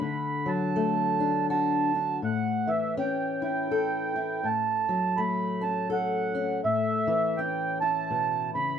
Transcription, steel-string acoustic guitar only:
0.00 2.19 D3 medium
0.00 0.75 A3 soft
0.46 2.19 F#3 medium
0.76 2.97 A3 medium
1.20 1.94 D4 medium
1.50 2.20 F#4 medium
1.95 2.20 D4 soft
2.22 4.43 A2 medium
2.67 4.43 E3 medium
2.97 5.17 C#4 medium
3.42 4.15 E4 medium
3.71 5.89 A4 medium
4.16 4.41 E4 soft
4.43 6.60 A2 medium
4.89 6.60 F#3 medium
5.18 7.38 A3 medium
5.61 6.33 C#4 medium
5.90 8.13 A4 medium
6.35 6.60 C#4 medium
6.64 8.79 A2 medium
7.07 8.79 E3 medium
7.39 8.79 C#4 soft
7.82 8.79 E4 medium
8.10 8.55 B2 medium
8.55 8.79 C#3 medium

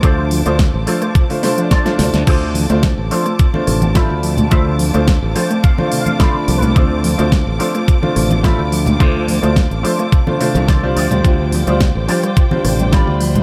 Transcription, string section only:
0.00 2.23 F4 medium
0.00 2.23 C5 medium
0.00 10.92 A5 medium
0.00 2.23 D6 medium
2.27 10.92 C4 medium
2.27 13.43 F4 medium
2.27 13.17 D6 medium
10.96 13.43 C5 medium
10.96 13.43 G5 medium
13.21 13.43 C6 medium

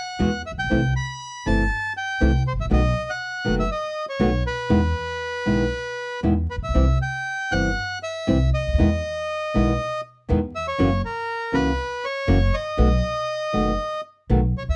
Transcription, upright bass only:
0.20 0.41 E2 medium
0.51 0.57 A1 soft
0.58 0.63 A#1 soft
0.64 0.70 B1 medium
0.71 0.92 C2 medium
1.46 1.67 G1 medium
2.21 2.42 C2 medium
2.53 2.59 G#1 soft
2.59 2.64 A1 medium
2.65 2.71 A#1 medium
2.71 2.92 B1 medium
3.46 3.67 F#1 medium
4.20 4.41 B1 medium
4.70 4.92 E2 medium
5.46 5.68 B1 soft
6.23 6.45 E2 medium
6.56 6.62 A1 soft
6.62 6.68 A#1 soft
6.68 6.74 B1 medium
6.75 6.96 C2 medium
7.52 7.73 G1 medium
8.28 8.49 C2 medium
8.60 8.66 C#2 soft
8.67 8.73 D2 soft
8.73 8.79 D#2 medium
8.80 9.00 E2 medium
9.55 9.76 B1 medium
10.30 10.51 E2 medium
10.80 11.00 F#1 medium
11.53 11.74 C#2 medium
12.28 12.49 F#1 medium
12.78 12.99 B1 medium
13.54 13.75 F#1 soft
14.30 14.52 B1 medium
14.62 14.68 C#2 soft
14.68 14.74 D2 soft

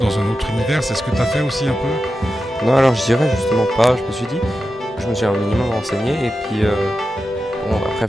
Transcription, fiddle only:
0.04 0.38 G4 medium
0.40 0.60 A4 medium
0.58 0.77 C5 medium
0.78 0.97 C5 medium
0.95 1.13 D5 medium
1.13 1.34 E5 loud
1.33 1.50 C5 medium
1.51 1.67 B4 medium
1.69 2.08 A4 medium
2.06 2.25 G4 medium
2.23 2.37 A4 loud
2.36 2.50 B4 medium
2.48 2.62 A4 medium
2.60 2.80 C5 medium
2.78 2.96 E5 medium
2.97 3.13 D5 medium
3.15 3.33 C5 loud
3.32 3.72 B4 loud
3.71 3.87 A4 medium
3.87 4.27 G4 medium
4.26 4.44 B4 medium
4.43 4.79 G4 medium
4.80 4.88 A4 medium
4.98 5.15 B4 medium
5.18 5.36 B4 medium
5.35 5.55 D5 medium
5.54 5.71 C5 loud
5.72 5.91 D5 medium
5.90 6.01 E5 medium
6.00 6.08 G5 medium
6.07 6.45 F5 medium
6.44 6.55 G5 medium
6.53 6.63 F4 medium
6.61 7.00 G4 loud
6.99 7.18 A4 medium
7.17 7.36 B4 medium
7.36 7.55 B4 medium
7.53 7.73 G4 medium
7.72 8.02 A4 loud

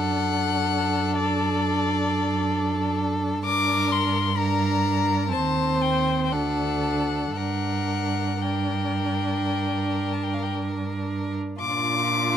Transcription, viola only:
0.00 3.42 D4 soft
3.47 4.34 D4 soft
4.39 5.32 D4 soft
5.33 6.33 C4 soft
6.32 7.37 D4 soft
7.37 8.41 D4 soft
8.43 11.35 D4 soft
11.59 12.36 D4 medium

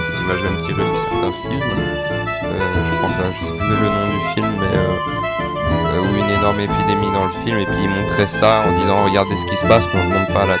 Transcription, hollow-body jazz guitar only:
0.94 0.98 B4 medium
1.03 1.12 A4 medium
1.11 1.28 F4 medium
1.28 1.53 E4 medium
2.92 2.99 E4 medium
2.99 3.08 F4 medium
3.09 3.47 E4 medium
8.81 8.98 C5 loud
8.98 9.15 B4 medium
9.15 9.38 A4 medium

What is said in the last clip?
des images même tirées de certains films. Euh, je pense à, je sais plus le nom du film, mais où une énorme épidémie dans le film et puis ils montraient ça en disant regardez ce qui se passe, mais on le montre pas à la